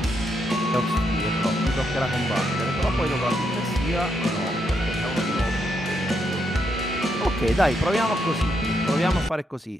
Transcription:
0.02 distorted electric guitar A2 E3, kick, crash
0.08 distorted electric guitar A3
0.27 ride
0.50 lead electric guitar C#5, snare, ride
0.74 ride
0.95 lead electric guitar E5, kick, ride
1.18 distorted electric guitar E3 A3, ride
1.23 distorted electric guitar A2
1.41 distorted electric guitar A2 E3, snare, ride
1.46 distorted electric guitar A3
1.64 distorted electric guitar F#2 C#3, lead electric guitar F#5, kick, crash
1.69 distorted electric guitar F#3
2.12 lead electric guitar F#5, ride
2.36 lead electric guitar E5, snare, ride
2.60 ride
2.81 distorted electric guitar B2 F#3, lead electric guitar D5, kick, ride
2.85 distorted electric guitar B3
3.07 ride
3.19 lead electric guitar C#5
3.30 lead electric guitar B4, snare, ride
3.54 ride
3.73 distorted electric guitar A2 E3, kick, ride
3.79 distorted electric guitar A3
4.00 ride
4.22 lead electric guitar E5, snare, ride
4.47 ride
4.68 lead electric guitar F#5, kick, ride
4.90 distorted electric guitar E3 A3, ride
4.95 distorted electric guitar A2
5.14 distorted electric guitar A2 E3, snare, ride
5.19 distorted electric guitar A3, lead electric guitar E5
5.36 distorted electric guitar F#2 C#3, lead electric guitar A5, kick
5.40 distorted electric guitar F#3, crash
5.85 lead electric guitar A5, ride
6.09 lead electric guitar F#5, snare, ride
6.33 ride
6.53 distorted electric guitar B2 F#3, lead electric guitar E5, kick, ride
6.57 distorted electric guitar B3
6.79 ride
7.01 lead electric guitar D5, snare, ride
7.25 kick, ride
7.46 distorted electric guitar A2 E3, kick, crash
7.51 distorted electric guitar A3
7.71 ride
7.94 lead electric guitar C#5, snare, ride
8.17 ride
8.41 lead electric guitar E5, kick, ride
8.62 distorted electric guitar E3 A3, ride
8.67 distorted electric guitar A2
8.85 distorted electric guitar A2 E3, snare, ride
8.90 distorted electric guitar A3
9.09 distorted electric guitar F#2 C#3, kick, crash
9.14 distorted electric guitar F#3, lead electric guitar F#5

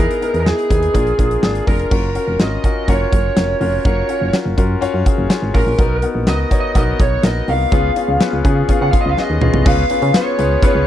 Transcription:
Already playing: grand piano B3 D#4 E4 G#4
0.00 lead electric guitar A#4
0.11 closed hi-hat
0.21 grand piano B3 D#4 E4 A#4, closed hi-hat
0.34 fm bass E2, closed hi-hat
0.40 lead electric guitar A#4
0.45 grand piano B3 D#4 E4 G#4, lead electric guitar G#4, snare
0.59 closed hi-hat
0.70 fm bass D#2, grand piano B3 D#4 E4 G#4, kick, closed hi-hat
0.83 closed hi-hat
0.94 fm bass A#1, grand piano A#3 D4 F4 G#4, kick, closed hi-hat
1.07 closed hi-hat
1.18 fm bass A#1, grand piano A#3 D4 F4 G#4, kick, closed hi-hat
1.31 closed hi-hat
1.42 fm bass G#1, grand piano A#3 D4 F4 G#4, snare
1.55 closed hi-hat
1.66 fm bass F1, grand piano A#3 D4 F4 A#4, lead electric guitar A#4, kick, open hi-hat
1.79 closed hi-hat
1.91 fm bass F#1, grand piano C#4 F4 F#4 A#4, kick, crash
2.15 grand piano C#4 F4 F#4 A#4, closed hi-hat
2.28 fm bass F1
2.39 fm bass G#1, grand piano C#4 F4 F#4 A#4, lead electric guitar D#5, snare, closed hi-hat
2.64 grand piano C#4 F4 F#4 A#4, kick, closed hi-hat
2.88 fm bass F#1, grand piano C#4 F4 F#4 A#4, lead electric guitar C#5, kick, closed hi-hat
3.12 fm bass F#1, grand piano C#4 F4 F#4 A#4, kick, closed hi-hat
3.36 fm bass F1, grand piano C#4 F4 F#4 A#4, snare, closed hi-hat
3.61 fm bass F1, grand piano C#4 F4 F#4 A#4, open hi-hat
3.85 fm bass F#1, grand piano C#4 F4 F#4 A#4, lead electric guitar C#5, kick, closed hi-hat
4.09 grand piano C#4 F4 F#4 A#4, closed hi-hat
4.21 fm bass F#1
4.33 grand piano C#4 F4 F#4 A#4, snare, closed hi-hat
4.46 fm bass F#1
4.57 fm bass F#2, grand piano C#4 F4 F#4 A#4, kick, closed hi-hat
4.81 fm bass F#2, grand piano C#4 F4 F#4 C#5, closed hi-hat
4.94 fm bass F#2
5.06 grand piano C#4 F4 F#4 G#4, kick, closed hi-hat
5.18 fm bass F#1
5.29 grand piano C#4 F4 F#4 C#5, snare, closed hi-hat
5.42 fm bass G#1
5.54 fm bass A1, grand piano C#4 F4 F#4 A#4, lead electric guitar A#4, kick, open hi-hat
5.66 fm bass A#1
5.78 fm bass B1, grand piano B3 D#4 F#4 A#4, kick, closed hi-hat
6.02 grand piano B3 D#4 F#4 A#4, closed hi-hat
6.15 fm bass A#1
6.27 fm bass C#2, grand piano B3 D#4 F#4 A#4, lead electric guitar D#5, snare, closed hi-hat
6.50 grand piano B3 D#4 F#4 C#5, kick, closed hi-hat
6.61 lead electric guitar D#5
6.75 fm bass B1, grand piano B3 D#4 F#4 A#4, lead electric guitar D#5, kick, closed hi-hat
6.99 fm bass B1, grand piano B3 D#4 F#4 A#4, lead electric guitar C#5, kick, closed hi-hat
7.23 fm bass A#1, grand piano B3 D#4 F#4 A#4, lead electric guitar D#5, snare, closed hi-hat
7.48 fm bass C2, grand piano B3 D#4 F#4 A#4, lead electric guitar F5, open hi-hat
7.72 fm bass C#2, grand piano B3 C#4 F4 G#4, kick, closed hi-hat
7.96 grand piano B3 C#4 F4 G#4, closed hi-hat
8.08 fm bass C#2
8.20 grand piano B3 C#4 F4 B4, snare, closed hi-hat
8.33 fm bass C#2
8.44 fm bass C#3, grand piano B3 C#4 F4 G#4, kick, closed hi-hat
8.69 fm bass C#3, grand piano B3 C#4 F4 G#4, kick, closed hi-hat
8.81 fm bass C#3, lead electric guitar F#5
8.91 grand piano B3 C#4 F4 G#4, lead electric guitar F5, kick, closed hi-hat
9.01 lead electric guitar D#5
9.06 fm bass C#2
9.10 lead electric guitar F5
9.17 grand piano B3 C#4 F4 G#4, lead electric guitar D#5, snare
9.30 fm bass D#2
9.41 fm bass B1, grand piano B3 C#4 F4 G#4, mid tom
9.54 fm bass C2, floor tom
9.65 fm bass C#2, grand piano B3 C#4 F4 G#4 B4, lead electric guitar F5, kick, crash
9.90 grand piano B3 C#4 F4 G#4 B4, closed hi-hat
10.02 fm bass C#3, closed hi-hat
10.13 grand piano B3 C#4 F4 G#4 B4, lead electric guitar C#5, snare, closed hi-hat, tambourine
10.38 fm bass C#2, grand piano B3 C#4 F4 G#4 B4, closed hi-hat
10.62 grand piano B3 C#4 F4 G#4 B4, lead electric guitar C#5, kick, closed hi-hat
10.75 fm bass C#2

